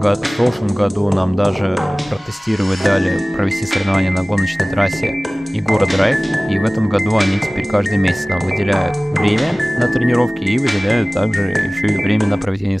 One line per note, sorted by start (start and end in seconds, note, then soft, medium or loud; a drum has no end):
0.00 0.44 A2 loud
0.00 2.14 D3 medium
0.00 2.16 F3 medium
0.00 2.17 A3 medium
0.00 2.19 E4 medium
0.00 closed hi-hat soft
0.15 closed hi-hat medium
0.24 snare loud
0.24 clap loud
0.24 closed hi-hat medium
0.46 0.92 D2 loud
0.46 kick loud
0.46 closed hi-hat medium
0.69 closed hi-hat medium
0.90 1.11 D3 loud
0.90 closed hi-hat medium
1.12 1.35 D2 loud
1.12 kick loud
1.12 closed hi-hat medium
1.34 1.45 F2 loud
1.45 1.55 D2 loud
1.45 kick medium
1.45 closed hi-hat medium
1.55 1.76 D2 loud
1.77 1.98 D3 loud
1.77 cross-stick medium
1.77 closed hi-hat medium
1.99 kick loud
1.99 snare medium
1.99 reverse cymbal medium
2.80 6.05 C3 medium
2.80 6.07 E3 medium
2.86 3.21 A1 loud
2.86 6.09 A3 medium
2.86 3.06 A6 loud
2.86 kick loud
2.86 closed hi-hat medium
2.86 crash loud
2.91 6.11 E4 medium
3.07 3.48 A#6 medium
3.19 3.37 A#1 loud
3.19 closed hi-hat medium
3.35 3.50 A1 loud
3.51 3.71 C7 medium
3.51 closed hi-hat soft
3.63 closed hi-hat medium
3.72 3.93 D7 medium
3.72 snare loud
3.72 clap loud
3.72 closed hi-hat medium
3.94 4.57 A1 loud
3.94 4.35 C7 medium
3.94 kick loud
3.94 closed hi-hat medium
4.17 closed hi-hat medium
4.38 4.58 A#6 medium
4.38 closed hi-hat medium
4.60 4.92 A1 loud
4.60 4.80 A6 loud
4.60 kick loud
4.60 closed hi-hat medium
4.81 5.02 C7 medium
4.93 5.03 A1 loud
4.93 kick medium
4.93 closed hi-hat medium
5.03 5.24 A1 loud
5.03 5.65 D7 medium
5.25 5.60 A1 loud
5.25 cross-stick loud
5.25 closed hi-hat medium
5.46 closed hi-hat medium
5.58 5.68 G1 loud
5.68 5.79 A2 loud
5.68 6.09 C7 medium
5.68 kick loud
5.68 closed hi-hat medium
5.74 closed hi-hat medium
5.80 6.01 A1 loud
5.80 kick loud
5.80 closed hi-hat medium
5.85 closed hi-hat medium
5.89 snare loud
5.89 clap medium
6.02 6.32 G1 loud
6.02 kick loud
6.09 6.32 C3 medium
6.09 6.33 E3 soft
6.09 6.34 A3 medium
6.09 6.32 A6 medium
6.09 open hi-hat medium
6.15 6.35 E4 medium
6.24 snare medium
6.28 9.10 D3 medium
6.28 9.11 F3 medium
6.34 6.90 D2 loud
6.34 9.13 A3 medium
6.34 6.54 A6 loud
6.34 kick loud
6.34 closed hi-hat medium
6.39 9.15 E4 medium
6.55 6.96 A#6 medium
6.67 closed hi-hat medium
6.89 7.40 A2 loud
6.99 7.19 C7 medium
6.99 closed hi-hat soft
7.10 closed hi-hat medium
7.20 7.41 D7 medium
7.20 snare loud
7.20 clap loud
7.20 closed hi-hat medium
7.42 7.87 D2 loud
7.42 7.83 C7 medium
7.42 kick loud
7.42 closed hi-hat medium
7.64 closed hi-hat medium
7.86 8.06 D3 loud
7.86 8.06 A#6 medium
7.86 closed hi-hat medium
8.08 8.31 D2 loud
8.08 8.28 A6 loud
8.08 kick loud
8.08 closed hi-hat medium
8.29 8.40 F2 loud
8.29 8.50 C7 medium
8.41 8.51 D2 loud
8.41 kick medium
8.41 closed hi-hat medium
8.51 8.72 D2 loud
8.51 9.12 D7 medium
8.73 9.15 D3 loud
8.73 cross-stick medium
8.73 closed hi-hat medium
8.94 closed hi-hat medium
9.14 9.80 D3 medium
9.14 9.27 D3 loud
9.14 9.81 F3 soft
9.14 9.82 A3 soft
9.14 9.57 C7 medium
9.14 kick loud
9.14 closed hi-hat medium
9.19 9.83 E4 medium
9.28 9.49 C2 loud
9.28 kick loud
9.28 closed hi-hat medium
9.37 snare loud
9.37 clap medium
9.49 9.80 D2 loud
9.49 kick loud
9.60 9.80 A6 medium
9.60 open hi-hat medium
9.76 12.45 C3 medium
9.76 12.45 E3 medium
9.81 10.16 A1 loud
9.81 12.45 A3 medium
9.81 10.02 A6 loud
9.81 kick loud
9.81 closed hi-hat medium
9.87 12.45 E4 medium
10.03 10.44 A#6 medium
10.14 10.32 A#1 loud
10.14 closed hi-hat medium
10.31 10.46 A1 loud
10.47 10.67 C7 medium
10.47 closed hi-hat soft
10.58 closed hi-hat medium
10.68 10.89 D7 medium
10.68 snare loud
10.68 clap loud
10.68 closed hi-hat medium
10.90 11.53 A1 loud
10.90 11.31 C7 medium
10.90 kick loud
10.90 closed hi-hat medium
11.12 closed hi-hat medium
11.34 11.54 A#6 medium
11.34 closed hi-hat medium
11.55 11.87 A1 loud
11.55 11.76 A6 loud
11.55 kick loud
11.55 closed hi-hat medium
11.77 11.97 C7 medium
11.88 11.98 A1 loud
11.88 kick medium
11.88 closed hi-hat medium
11.99 12.20 A1 loud
11.99 12.45 D7 medium
12.20 12.45 A1 loud
12.20 cross-stick loud
12.20 closed hi-hat medium
12.42 closed hi-hat medium